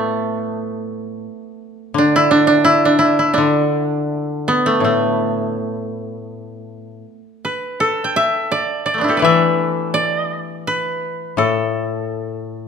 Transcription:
Already playing: A2 A3 B3
1.94 D3
1.98 D4
2.16 E4
2.31 D4
2.47 D4
2.65 E4
2.85 D4
2.99 E4
3.19 E4
3.34 D4 E4
3.38 D3
4.48 B3
4.66 A3
4.80 A2
4.84 A3
7.45 B4
7.80 A4
8.04 G5
8.16 E5
8.52 D5
8.86 D5
8.94 A3
8.98 B3 D4
9.04 E4
9.09 G4 A4
9.17 B4 D5
9.22 E3 E5
9.94 D5
10.67 B4
11.37 A2 A4

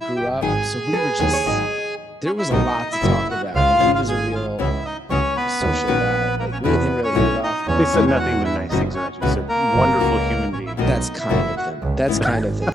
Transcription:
Already playing: E4 E5
0.16 F#1 G4 G5
0.41 G#1 D#3 F#3 B3 D#4 G#4 G#5
0.94 B4
1.20 D#2 D#3 F#3 B3 D#4 G#4
1.34 C#5
1.46 G#1 D#3 F#3 B3 D#4 G#4 D#5
2.26 C#4 C#5
2.38 E4 E5
2.50 B1 B2 D#3 A#3 B3 D#4 F#4 D#5
2.92 E4 E5
3.02 F#1 B2 D#3 A#3 B3 F#4
3.30 F#4 F#5
3.55 C#2 F4 F5
3.80 G#1 C#3 F3 G#3 B3 F4
3.95 F4 F5
4.08 G#4 G#5
4.34 F4 F5
4.59 C#2 C#3 E3 B3 C#4 E4 F#4 E5
4.86 D#4 D#5
5.10 C#2 C#3 E3 B3 C#4 F#4 C#5
5.37 B3 B4
5.61 D#2
5.87 A#1 D#3 A#3 C#4 F#4
6.39 A#3 A#4
6.52 C#4 C#5
6.64 E2 B2 E3 B3 E4 F#4 B4
7.04 C#4 C#5
7.15 B1 B2 E3 B3 E4 F#4
7.43 D#4 D#5
7.67 E2 C#4 C#5
7.93 E2 E3 G#3 C#4 E4
8.07 C#4 C#5
8.19 F#4 F#5
8.45 E4 E5
8.70 F#1 B2 E3 B3 C#4 D#4 F#4 D#5
8.94 C#4 C#5
9.21 C#2 B2 E3 B3 C#4 F#4 B4
9.49 A#3 A#4
9.74 F#1
9.99 C#2 C#3 E3 A#3 C#4 F#4
10.53 A1 C#4 C#5
10.66 E4 E5
10.77 B1 B2 D#3 A#3 B3 D#4 F#4 D#5
11.19 E4 E5
11.29 F#1 B2 D#3 A#3 B3 F#4
11.57 F#4 F#5
11.82 C#2
12.08 G#1 C#3 E3 G#3 B3 E4
12.61 G#4 G#5

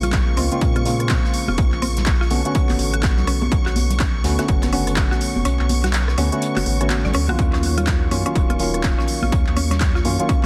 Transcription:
Already playing: A#1 C#3 G#3 A#3 C4 F4 C#6
0.03 F4, closed hi-hat, low conga
0.12 kick, snare, clap, closed hi-hat
0.36 C#2 C#3 G#3 A#3 C4 F4, closed hi-hat, open hi-hat, high conga
0.51 C#3 G#3 A#3 C4 F4, closed hi-hat
0.61 A#2, kick, closed hi-hat
0.76 F4, cross-stick, closed hi-hat, high conga
0.85 C#3 G#3 A#3 C4 F4, closed hi-hat, open hi-hat
1.00 cross-stick, closed hi-hat
1.09 C4, kick, snare, clap, closed hi-hat, high conga
1.24 snare
1.33 closed hi-hat, open hi-hat
1.48 F1 F4, high conga
1.58 A#1, kick, closed hi-hat
1.72 A#1, clap
1.82 C4, closed hi-hat, open hi-hat, high conga
1.97 snare, closed hi-hat, low conga
2.06 kick, snare, clap, closed hi-hat
2.21 F4, snare
2.30 B1 D3 A3 B3 C#4 F#4, closed hi-hat, open hi-hat, high conga
2.44 D3 A3 B3 C#4 F#4, closed hi-hat
2.55 C#4, kick, closed hi-hat
2.69 F#1, clap, open hi-hat, high conga
2.79 A1, closed hi-hat, open hi-hat, high bongo
2.94 F#4, closed hi-hat
3.03 kick, snare, clap, closed hi-hat, high conga
3.17 D2, snare, low conga
3.27 B1 C#4, cross-stick, closed hi-hat, open hi-hat
3.42 high bongo, high conga
3.51 B1, kick, closed hi-hat
3.66 B1 F#4, snare, clap
3.76 closed hi-hat, open hi-hat, high conga
3.90 closed hi-hat, low conga
3.99 C#4, kick, snare, clap, closed hi-hat
4.24 D2 D3 A3 B3 C#4 F#4, snare, closed hi-hat, open hi-hat, high conga
4.38 D3 A3 B3 C#4 F#4, snare, closed hi-hat
4.48 F#1, kick, closed hi-hat
4.62 cross-stick, snare, closed hi-hat, high conga
4.72 D3 A3 B3 C#4 F#4, snare, open hi-hat
4.87 cross-stick, closed hi-hat
4.96 kick, snare, clap, closed hi-hat, high conga
5.11 F#4, snare
5.21 closed hi-hat, open hi-hat
5.36 F#1, high conga
5.45 B1 C#4, closed hi-hat
5.59 B1, clap
5.69 closed hi-hat, open hi-hat, high conga
5.84 F#4, snare, closed hi-hat, low conga
5.93 snare, clap, closed hi-hat
6.08 cross-stick, snare
6.17 D2 D3 A3 B3 C#4 F#4, closed hi-hat, open hi-hat, high conga
6.32 D3 A3 B3 C#4 F#4, closed hi-hat
6.42 closed hi-hat
6.56 F#1 F#4, clap, open hi-hat, high conga
6.66 A1, open hi-hat, high bongo
6.80 D3 A3 B3 C#4 F#4, cross-stick, closed hi-hat
6.90 F#4, snare, clap, closed hi-hat, high conga
7.04 A1 D5, snare, low conga
7.13 D2 C#4, cross-stick, closed hi-hat, open hi-hat
7.28 B1 D#3 F#3 A#3 C#4 F4 F#4, high bongo, high conga
7.39 D#2 C#4 C#6, kick, closed hi-hat
7.53 D#2 C#4, snare, clap
7.62 closed hi-hat, open hi-hat, high conga
7.77 F4, closed hi-hat, low conga
7.87 kick, snare, clap, closed hi-hat
8.11 F#2 D#3 F#3 A#3 C#4 F4, closed hi-hat, open hi-hat, high conga
8.26 D#3 F#3 A#3 C#4 F4, closed hi-hat
8.35 D#1, kick, closed hi-hat
8.50 F4, cross-stick, closed hi-hat, high conga
8.59 D#3 F#3 A#3 C#4 F4, closed hi-hat, open hi-hat
8.74 cross-stick, closed hi-hat
8.83 C#4, kick, snare, clap, closed hi-hat, high conga
8.98 C#4, snare
9.07 closed hi-hat, open hi-hat
9.22 A#1 F4, high conga
9.32 D#2, kick, closed hi-hat
9.47 D#2, clap
9.56 C#4, closed hi-hat, open hi-hat, high conga
9.70 C#4, snare, closed hi-hat, low conga
9.80 kick, snare, clap, closed hi-hat
9.95 F4, snare
10.04 F#2 D#3 F#3 A#3 C#4 F4, closed hi-hat, open hi-hat, high conga
10.19 D#3 F#3 A#3 C#4 F4, closed hi-hat
10.29 C#4, kick, closed hi-hat

